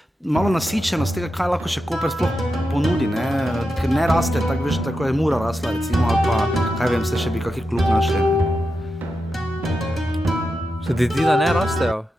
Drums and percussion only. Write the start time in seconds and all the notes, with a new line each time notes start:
0.35 frame drum, tombak dum
0.67 tombak tek, frame drum
0.98 frame drum, tombak dum
1.59 tombak tek, frame drum
1.91 tombak ka
2.21 tombak dum, frame drum
2.53 tombak tek, frame drum
2.84 tombak dum, frame drum
3.46 tombak tek, frame drum
4.08 tombak dum, frame drum
4.39 frame drum
4.69 frame drum, tombak dum
5.31 tombak tek, frame drum
5.62 tombak ka
5.92 tombak dum, frame drum
6.23 tombak tek, frame drum
6.54 frame drum, tombak dum
7.15 tombak tek, frame drum
7.47 tombak ka
7.77 frame drum, tombak dum
8.08 tombak tek, frame drum
8.39 tombak dum, frame drum
8.70 tombak ka
9.01 tombak tek, frame drum
9.17 tombak ka
9.32 tombak tek
9.48 tombak ka
9.63 frame drum, tombak dum
9.94 tombak tek
10.25 tombak dum, frame drum
10.87 tombak tek, frame drum
11.48 tombak dum, frame drum
11.79 tombak tek, frame drum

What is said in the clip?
malo nasičenost tega, kaj lahko še Koper sploh ponudi, ne? ker ne raste, tako, veš, tako je mura rasla, recimo, ali pa kaj vem, se še bi kakšen klub našli. Ne? Se ti zdi, da ne rastejo?